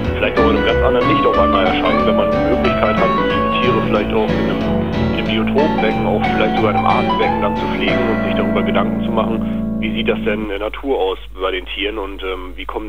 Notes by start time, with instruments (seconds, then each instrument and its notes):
0.04 clean electric guitar E2 B2, steel-string acoustic guitar E2, upright bass E2
0.24 clean electric guitar E2 B2, muted upright bass stroke
0.36 upright bass D2, clean electric guitar E2 C#3 D5, steel-string acoustic guitar D3 G#3 B3 E4
0.56 clean electric guitar E2 B2 B4, steel-string acoustic guitar B3 E4
0.69 upright bass C#2, clean electric guitar E2 B2, steel-string acoustic guitar B2
0.89 clean electric guitar E2 B2
1.01 upright bass B1, clean electric guitar E2 C#3 C#5, steel-string acoustic guitar D3 G#3 B3 E4
1.21 clean electric guitar E2 B2, steel-string acoustic guitar B3 E4, muted upright bass stroke
1.33 upright bass D2, steel-string acoustic guitar D3, clean electric guitar D3 A3 D5
1.53 clean electric guitar D3 A3 E5
1.66 upright bass E2, steel-string acoustic guitar D3 A3 C4 F#4, clean electric guitar D3 B3 F#5
1.85 clean electric guitar D3 A3 D5, steel-string acoustic guitar C4 F#4
2.00 upright bass F#2, clean electric guitar D3 A3
2.19 clean electric guitar D3 A3
2.31 upright bass D2, steel-string acoustic guitar D3 A3 C4 F#4, clean electric guitar D3 B3
2.52 clean electric guitar D3 A3, steel-string acoustic guitar C4 F#4
2.64 upright bass C#2, steel-string acoustic guitar A2, clean electric guitar A2 E3 E5
2.85 clean electric guitar A2 E3 E5
2.96 upright bass A1, clean electric guitar A2 F#3 C#5, steel-string acoustic guitar E3 G3 C#4 E4
3.18 clean electric guitar A2 E3 B4, steel-string acoustic guitar C#4 E4
3.30 upright bass G1, steel-string acoustic guitar E2, clean electric guitar A2 E3 C#5
3.51 clean electric guitar A2 E3
3.62 upright bass B1, clean electric guitar A2 F#3, steel-string acoustic guitar E3 G3 C#4 E4
3.82 clean electric guitar A2 E3, steel-string acoustic guitar C#4 E4
3.95 upright bass A1, steel-string acoustic guitar A2, clean electric guitar A2 E3
4.16 clean electric guitar A2 E3, muted upright bass stroke
4.28 upright bass G1, clean electric guitar A2 F#3, steel-string acoustic guitar E3 G3 C#4 E4
4.48 clean electric guitar A2 E3, steel-string acoustic guitar C#4 E4
4.60 upright bass F#1, steel-string acoustic guitar E2, clean electric guitar A2 E3
4.81 clean electric guitar A2 E3
4.92 upright bass E1, clean electric guitar A2 F#3, steel-string acoustic guitar E3 G3 C#4 E4
5.14 clean electric guitar A2 E3, muted upright bass stroke
5.26 upright bass A1, steel-string acoustic guitar A2, clean electric guitar A2 E3
5.58 clean electric guitar A2 F#3 A5, steel-string acoustic guitar E3 G3 C#4 E4
5.78 clean electric guitar A2 F#3 G5, steel-string acoustic guitar C#4 E4
5.91 upright bass E1, steel-string acoustic guitar E2, clean electric guitar A2 E3
6.24 clean electric guitar A2 F#3 F#5, steel-string acoustic guitar E3 G3 C#4 E4
6.44 clean electric guitar A2 F#3, steel-string acoustic guitar C#4 E4
6.56 upright bass A1, clean electric guitar A2 E3 G5, steel-string acoustic guitar A2
6.77 clean electric guitar G5
6.89 clean electric guitar A2 F#3 G5, steel-string acoustic guitar E3 G3 C#4 E4
7.09 clean electric guitar A2 F#3 B5, steel-string acoustic guitar C#4 E4
7.22 upright bass E1, steel-string acoustic guitar E2, clean electric guitar A2 E3 A5
7.56 clean electric guitar A2 F#3, steel-string acoustic guitar E3 G3 C#4 E4
7.76 clean electric guitar A2 F#3, steel-string acoustic guitar C#4 E4
7.87 upright bass A1, clean electric guitar A2 E3 G3 C#4 E5, steel-string acoustic guitar A2 E3 G3 C#4 E4
7.91 clean electric guitar E4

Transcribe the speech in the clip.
vielleicht auch in einem ganz anderen Licht auf einmal erscheinen, wenn man Möglichkeit hat, diese Tiere vielleicht auch in einem, in einem Biotopbecken, auch vielleicht sogar in einem Artenbecken dann zu pflegen und sich darüber Gedanken zu machen, wie sieht das denn in der Natur aus bei den Tieren und ähm, wie kommen